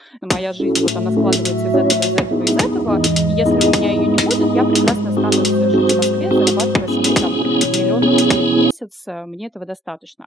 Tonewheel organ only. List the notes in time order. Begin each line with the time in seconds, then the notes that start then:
0.60 C#4 E4 F#4 A4
1.17 C#4 E4 F#4 A4
1.74 C#4 E4 F#4 C#5
2.31 B3 D#4 E4 G#4
2.88 B3 D#4 E4 G#4
3.45 B3 D#4 E4 G#4
5.17 C4 D#4 F#4 G#4
5.74 C4 D#4 F#4 G#4
6.31 C4 D#4 F#4 G#4
6.88 B3 C#4 E4 G#4
7.45 B3 C#4 E4 G#4
8.02 B3 C#4 E4 G#4